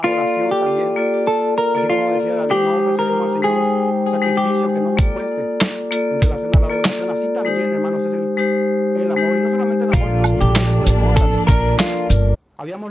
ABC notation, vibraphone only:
X:1
M:4/4
L:1/16
Q:"Swing 16ths" 1/4=97
K:Bb
V:1 name="Vibraphone"
[B,FAd]4 z2 [B,FAd]3 z2 [B,FAd]3 z2 | [_A,EGc]4 z2 [A,Ecg]3 z2 [A,EGc]3 z2 | [B,FAd]4 z2 [B,FAd]3 z2 [B,FAd]3 z2 | [_A,EGc]4 z2 [A,EGc]3 z2 [A,EGc]3 z2 |
[B,FAd]4- [B,FAd] z4 z [B,FBd]4 z2 |]